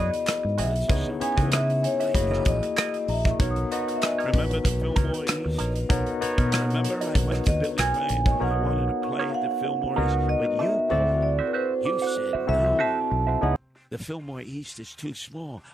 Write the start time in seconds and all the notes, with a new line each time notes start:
Already playing: B3 E4 F#4 G#4 D#5 B5
0.14 closed hi-hat
0.27 muted clean electric guitar stroke, cross-stick, clap, closed hi-hat
0.44 G#2, muted clean electric guitar stroke
0.58 B1 F#4 G#4 D#5 E5, closed hi-hat
0.75 muted clean electric guitar stroke, closed hi-hat
0.89 C#2 B3 D#4 E4 G#4 B4 C#5 D#5, kick, closed hi-hat
1.20 B3 C#4 E4 G#4 C#5 G#5, muted clean electric guitar stroke, muted fingered electric bass stroke, closed hi-hat
1.37 C#3 E4 B4 D#5, kick, closed hi-hat
1.52 E4 B4 D#5 E5, cross-stick, clap, closed hi-hat
1.70 closed hi-hat
1.83 C#5 G#5, muted clean electric guitar stroke, closed hi-hat
2.00 E4 B4 E5, closed hi-hat
2.14 F#1 A3 E4 F#4 G#4 D#5, kick, closed hi-hat
2.20 A#3
2.31 E4 A#4 D#5, cross-stick
2.45 A#1 D#5, muted clean electric guitar stroke, kick, closed hi-hat
2.63 muted clean electric guitar stroke, closed hi-hat
2.76 E4 A#4 D#5, cross-stick, clap, closed hi-hat
2.94 closed hi-hat
3.08 A#1 E5 A#5, muted clean electric guitar stroke, open hi-hat
3.25 E4 A#4 D#5, kick, cross-stick, closed hi-hat
3.31 C#6
3.39 B1 B3 D#4 F#4 A#4 C#5, kick, closed hi-hat
3.51 D#6
3.56 closed hi-hat
3.71 B3 D#4 F#4 B4 D#5 F#5, closed hi-hat
3.88 muted clean electric guitar stroke, closed hi-hat
3.96 E5
4.02 D#5 G#5, muted clean electric guitar stroke, cross-stick, clap, closed hi-hat
4.19 D#4 A#4 C#5, closed hi-hat
4.34 A#1 B4, kick, open hi-hat
4.51 muted clean electric guitar stroke, closed hi-hat
4.64 B1, muted clean electric guitar stroke, kick, closed hi-hat
4.82 muted clean electric guitar stroke
4.96 C#2 D#4 A#4 C#5, kick, closed hi-hat
5.14 muted clean electric guitar stroke, closed hi-hat
5.28 muted clean electric guitar stroke, cross-stick, clap, closed hi-hat
5.45 D#2, muted clean electric guitar stroke
5.59 A#1 D#4 A#4 C#5, closed hi-hat
5.76 muted clean electric guitar stroke, closed hi-hat
5.89 B1 B3 D#4 F#4 A#4 C#5 A#5, kick, closed hi-hat
6.06 closed hi-hat
6.21 B3 D#4 F#4 B4 C#5, muted clean electric guitar stroke, muted fingered electric bass stroke, closed hi-hat
6.37 B2 D#4 A#4 C#5, kick, closed hi-hat
6.52 D#4 A#4 C#5, cross-stick, clap, closed hi-hat
6.70 closed hi-hat
6.84 muted clean electric guitar stroke, closed hi-hat
7.01 D#4 A#4 D#5, closed hi-hat
7.15 B1, muted clean electric guitar stroke, kick, closed hi-hat
7.31 D#4 A#4 C#5, cross-stick, closed hi-hat
7.46 D#2 D#5, muted clean electric guitar stroke, kick, closed hi-hat
7.64 muted clean electric guitar stroke, closed hi-hat
7.77 B1 D#4 A#4 C#5 G#5, cross-stick, clap, closed hi-hat
7.94 closed hi-hat
8.09 A#1 G#5, muted clean electric guitar stroke, closed hi-hat
8.26 D#4 A#4 C#5, kick, closed hi-hat
8.32 C#6
8.39 B1 B3 D#4 F#4 A#4 C#5 F#5
8.51 D#6
8.88 muted clean electric guitar stroke
9.03 C#6, muted clean electric guitar stroke
9.20 D#4 A#4 C#5
9.30 F5
9.34 F#5, muted clean electric guitar stroke
9.51 muted clean electric guitar stroke
9.65 muted clean electric guitar stroke
9.82 muted clean electric guitar stroke, muted fingered electric bass stroke
9.96 C#2 B3 D#4 F#4 A#4 C#5 D#5
10.28 D#5, muted clean electric guitar stroke
10.45 muted clean electric guitar stroke
10.59 D#4 A#4 C#5 E5
10.76 muted clean electric guitar stroke
10.89 D2 C4 E4 F#4 A4 C5 D5 E5
11.22 D5, muted clean electric guitar stroke
11.39 F#4 C5 E5
11.47 B4
11.53 F#4 C5 E5
11.85 D6, muted clean electric guitar stroke
12.02 F#4 C5 F#5
12.07 F#6
12.16 muted clean electric guitar stroke
12.33 F#4 C5 E5, muted fingered electric bass stroke
12.47 C2 C4 E4 F#4 A4 E5
12.65 muted clean electric guitar stroke
12.79 F#4 C5 E5 A5
13.10 B1, muted clean electric guitar stroke
13.27 F#4 C5 E5
13.41 C#2 B3 D#4 E4 G#4 B4 C#5 D#5 F#5 D#6